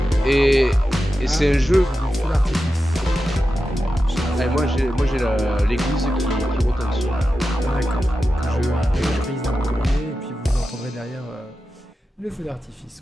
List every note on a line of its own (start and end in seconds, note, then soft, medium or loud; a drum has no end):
0.00 0.10 F#1 loud
0.12 0.91 A1 loud
0.12 0.31 E4 medium
0.12 0.31 A4 medium
0.12 0.31 C5 medium
0.12 kick loud
0.12 closed hi-hat medium
0.12 ride medium
0.32 closed hi-hat medium
0.52 closed hi-hat medium
0.52 ride soft
0.73 kick loud
0.73 closed hi-hat medium
0.93 1.52 G1 loud
0.93 snare loud
0.93 clap medium
0.93 closed hi-hat medium
0.93 ride medium
1.13 closed hi-hat medium
1.33 closed hi-hat medium
1.33 ride medium
1.54 1.72 A1 loud
1.54 kick medium
1.54 closed hi-hat medium
1.74 2.53 A1 medium
1.74 1.93 E4 medium
1.74 1.93 A4 medium
1.74 1.93 C5 medium
1.74 kick loud
1.74 closed hi-hat medium
1.74 ride medium
1.94 closed hi-hat medium
2.14 closed hi-hat medium
2.14 ride soft
2.35 kick loud
2.35 closed hi-hat medium
2.45 snare soft
2.55 2.94 E2 medium
2.55 snare loud
2.55 clap medium
2.55 closed hi-hat medium
2.55 ride medium
2.75 closed hi-hat medium
2.96 3.35 A1 loud
2.96 snare medium
2.96 closed hi-hat medium
2.96 ride medium
3.06 3.18 E4 loud
3.06 3.18 A4 loud
3.06 3.18 C5 loud
3.06 kick medium
3.06 snare medium
3.16 snare medium
3.16 closed hi-hat medium
3.26 snare medium
3.36 4.16 E1 medium
3.36 4.97 G3 medium
3.36 4.97 B3 medium
3.36 4.97 E4 medium
3.36 3.55 E4 medium
3.36 3.55 G4 medium
3.36 4.97 B4 medium
3.36 3.55 B4 medium
3.36 kick loud
3.36 closed hi-hat medium
3.36 impact medium
3.56 closed hi-hat medium
3.77 closed hi-hat medium
3.97 kick loud
3.97 closed hi-hat medium
4.17 4.76 D2 loud
4.17 snare loud
4.17 clap loud
4.17 closed hi-hat medium
4.38 closed hi-hat medium
4.58 closed hi-hat medium
4.78 4.97 E1 loud
4.78 kick medium
4.78 closed hi-hat medium
4.98 5.78 A1 medium
4.98 6.59 A3 medium
4.98 6.59 C4 medium
4.98 6.59 E4 medium
4.98 5.17 E4 medium
4.98 5.17 A4 medium
4.98 6.59 C5 medium
4.98 5.17 C5 medium
4.98 kick loud
4.98 closed hi-hat medium
5.19 closed hi-hat medium
5.39 closed hi-hat medium
5.59 kick loud
5.59 closed hi-hat medium
5.79 6.39 G1 loud
5.79 snare loud
5.79 clap medium
5.79 closed hi-hat medium
6.00 closed hi-hat medium
6.20 closed hi-hat medium
6.30 6.42 E4 loud
6.30 6.42 A4 loud
6.30 6.42 C5 loud
6.40 6.59 A1 loud
6.40 closed hi-hat medium
6.60 7.40 B1 medium
6.60 9.82 F#3 medium
6.60 8.21 B3 medium
6.60 8.21 D#4 medium
6.60 8.21 B4 medium
6.60 kick loud
6.60 closed hi-hat medium
6.81 closed hi-hat soft
7.01 closed hi-hat medium
7.21 kick loud
7.21 closed hi-hat medium
7.41 8.01 A1 loud
7.41 snare loud
7.41 clap medium
7.41 closed hi-hat medium
7.62 closed hi-hat medium
7.82 closed hi-hat medium
8.02 8.21 B1 loud
8.02 kick medium
8.02 closed hi-hat medium
8.22 9.02 D2 medium
8.22 9.83 A3 medium
8.22 9.83 D4 medium
8.22 9.83 A4 medium
8.22 kick loud
8.22 closed hi-hat medium
8.43 closed hi-hat soft
8.63 closed hi-hat medium
8.83 kick loud
8.83 closed hi-hat soft
8.94 snare soft
9.04 9.22 C2 loud
9.04 snare loud
9.04 clap medium
9.04 closed hi-hat medium
9.24 closed hi-hat medium
9.44 9.83 A1 loud
9.44 closed hi-hat medium
9.64 closed hi-hat medium
9.85 9.96 E1 medium
9.85 kick loud
9.85 snare medium
10.46 10.64 E1 medium
10.46 kick loud
10.46 crash medium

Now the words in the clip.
Et et ah, c'est un jeu. J'ai des feux d'artifice chez moi. Ah, et moi, j'ai, moi, j'ai l'église qui, qui retentit. Ah, d'accord. Donc, je brioche crise d'aboyer, et puis vous entendrez derrière euh, le feu d'artifice.